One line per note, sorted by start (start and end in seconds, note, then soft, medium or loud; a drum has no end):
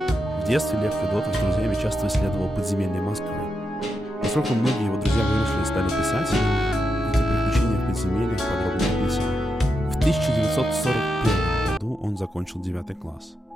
0.00 0.11 B2 soft
0.00 0.10 F#3 soft
0.00 0.13 F#4 medium
0.08 1.28 D#2 medium
0.08 0.89 D#3 medium
0.08 2.54 D#4 medium
0.08 4.24 D#4 medium
0.08 2.54 G4 medium
0.08 2.54 A#4 medium
0.08 2.54 G5 medium
0.08 kick medium
0.08 closed hi-hat medium
0.48 2.10 A#3 soft
0.48 closed hi-hat soft
0.90 2.52 D#3 medium
0.90 closed hi-hat soft
1.33 2.11 A#1 medium
1.33 cross-stick medium
1.33 closed hi-hat medium
1.74 closed hi-hat soft
2.14 2.54 F1 medium
2.14 2.55 A#3 soft
2.14 kick medium
2.14 closed hi-hat soft
2.56 3.79 E3 medium
2.56 2.95 G#3 medium
2.56 3.80 G#3 medium
2.56 5.03 G#4 medium
2.56 3.79 C#5 medium
2.56 3.80 G#5 medium
2.97 3.36 G#3 soft
3.38 3.78 G#3 medium
3.79 4.20 G#3 medium
3.79 5.05 D#4 medium
3.79 5.05 C5 medium
3.79 5.04 F#5 medium
3.79 snare medium
4.21 4.63 G#3 soft
4.21 4.60 D#5 medium
4.21 snare medium
4.44 snare medium
4.64 5.05 G#3 soft
4.64 5.03 G#5 medium
4.64 snare medium
5.04 6.26 C#2 medium
5.04 5.88 C#3 medium
5.04 7.52 E4 medium
5.04 7.51 G#4 medium
5.04 7.52 C#5 medium
5.04 7.52 G#5 medium
5.04 kick loud
5.04 crash medium
5.10 5.87 C#4 medium
5.48 6.28 G#3 soft
5.48 closed hi-hat soft
5.89 6.70 C#3 medium
5.89 6.34 E4 medium
5.89 closed hi-hat medium
6.30 7.09 G#1 medium
6.30 7.10 G#3 medium
6.30 6.74 F#4 loud
6.30 snare loud
6.30 closed hi-hat medium
6.72 7.52 C#3 medium
6.72 7.13 E4 medium
6.72 closed hi-hat medium
7.12 7.52 A1 medium
7.12 7.53 G#3 soft
7.12 7.92 E4 medium
7.12 kick medium
7.12 closed hi-hat medium
7.54 8.75 B1 medium
7.54 8.77 B2 medium
7.54 9.99 E4 medium
7.54 9.99 A4 medium
7.54 9.99 F#5 medium
7.54 9.99 B5 medium
7.54 kick medium
7.54 closed hi-hat medium
7.95 9.18 F#3 soft
7.95 closed hi-hat soft
8.38 9.58 A3 medium
8.38 8.77 C#4 medium
8.38 closed hi-hat medium
8.79 9.57 F#1 medium
8.79 9.98 B2 medium
8.79 9.69 B3 medium
8.79 snare loud
8.79 closed hi-hat medium
9.19 9.99 F#3 medium
9.19 closed hi-hat medium
9.60 9.99 C#2 loud
9.60 10.00 A3 medium
9.60 kick medium
9.60 closed hi-hat medium
10.00 11.21 D#2 medium
10.00 10.80 D#3 medium
10.00 11.77 A#3 medium
10.00 11.77 D#4 medium
10.00 10.80 D#4 loud
10.00 11.77 G5 medium
10.00 11.77 D#6 medium
10.00 kick medium
10.00 closed hi-hat medium
10.42 11.22 A#3 soft
10.42 closed hi-hat soft
10.82 11.63 D#3 medium
10.82 closed hi-hat medium
10.86 11.27 G4 loud
11.24 11.77 A#1 medium
11.24 11.77 A#3 medium
11.24 11.70 A4 loud
11.24 snare loud
11.24 closed hi-hat medium
11.64 11.77 D#3 medium
11.64 closed hi-hat soft
11.69 11.77 G4 medium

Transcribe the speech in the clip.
в детстве Лев Федотов с друзьями часто исследовал подземелья Москвы. Поскольку многие его друзья выросли и стали писателями, эти приключения в подземельях подробно описаны. В 1941 году он закончил 9 класс,